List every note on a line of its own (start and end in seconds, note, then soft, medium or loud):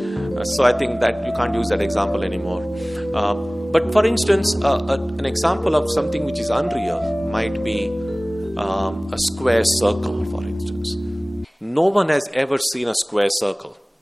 0.00 0.33 G3 loud
0.00 0.33 A#3 medium
0.00 0.33 D4 medium
0.00 0.33 F4 loud
0.00 0.29 A4 medium
0.16 0.29 C#2 medium
0.30 1.18 D2 medium
0.30 1.19 F3 medium
0.30 1.20 A3 medium
0.30 1.20 C4 medium
0.30 0.52 C5 medium
0.34 1.21 E4 medium
0.52 0.66 D5 medium
0.68 1.03 E5 medium
1.02 1.21 D5 medium
1.23 1.38 E5 medium
1.36 1.53 D2 medium
1.36 1.53 F3 medium
1.36 1.54 A3 medium
1.36 1.55 C4 medium
1.36 1.70 F5 medium
1.41 1.55 E4 medium
1.55 2.69 D2 medium
1.55 2.70 F3 medium
1.55 2.71 A3 medium
1.55 2.71 C4 medium
1.60 1.64 D#4 medium
1.66 2.75 E4 medium
1.73 2.09 D5 medium
2.08 2.81 C5 medium
2.80 4.16 B4 medium
3.12 3.80 E2 medium
3.12 3.84 G3 medium
3.12 3.82 B3 medium
3.12 3.85 D4 medium
3.17 3.23 D#4 medium
3.23 3.89 E4 medium
3.81 4.12 E2 medium
3.81 4.13 G#3 medium
3.81 4.13 B3 medium
3.81 4.14 D#4 medium
3.86 4.15 F#4 medium
4.18 4.35 E2 medium
4.18 4.36 G#3 medium
4.18 4.36 B3 medium
4.18 4.37 D#4 medium
4.23 4.38 G#4 medium
4.38 4.54 E2 medium
4.38 4.54 G#3 medium
4.38 4.55 B3 medium
4.38 4.56 D#4 medium
4.43 4.56 G#4 medium
4.53 5.69 D#2 medium
4.53 5.70 G3 medium
4.53 5.71 A#3 medium
4.53 5.71 D4 medium
4.58 5.72 F4 loud
5.27 5.62 A4 medium
5.61 5.97 A#4 medium
5.95 6.83 D2 medium
5.95 6.84 F3 medium
5.95 6.85 A3 medium
5.95 6.85 C4 medium
5.95 6.17 C5 medium
6.00 6.86 E4 medium
6.17 6.68 D5 medium
6.67 6.88 F5 medium
6.87 7.02 E5 medium
7.00 7.17 D2 medium
7.00 7.18 F3 medium
7.00 7.19 A3 medium
7.00 7.19 C4 medium
7.00 7.38 D5 medium
7.05 7.20 E4 medium
7.20 8.34 D2 medium
7.20 8.35 F3 medium
7.20 8.35 A3 medium
7.20 8.36 C4 medium
7.25 8.37 E4 medium
7.37 7.74 C5 medium
7.73 8.09 B4 medium
8.08 8.44 A4 medium
8.44 8.80 G4 medium
8.77 9.46 E2 medium
8.77 9.49 G3 medium
8.77 9.49 B3 medium
8.77 9.50 D4 medium
8.82 9.51 E4 medium
9.48 9.78 E2 medium
9.48 9.79 G#3 medium
9.48 9.79 B3 medium
9.48 9.80 D#4 medium
9.53 9.80 F#4 medium
9.81 9.99 E2 medium
9.81 10.00 G#3 medium
9.81 10.00 B3 medium
9.81 10.01 D#4 medium
9.86 10.02 F#4 medium
10.03 10.19 E2 medium
10.03 10.19 G#3 medium
10.03 10.20 B3 medium
10.03 10.21 D#4 medium
10.08 10.21 F#4 medium
10.18 11.34 D#2 medium
10.18 11.35 G3 medium
10.18 11.35 A#3 medium
10.18 11.36 D4 medium
10.23 11.37 F4 loud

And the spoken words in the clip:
Uh, so I think that you can't use that example anymore. Uh, but for instance, uh, an example of something which is unreal might be um, a square circle, for instance. No one has ever seen a square circle,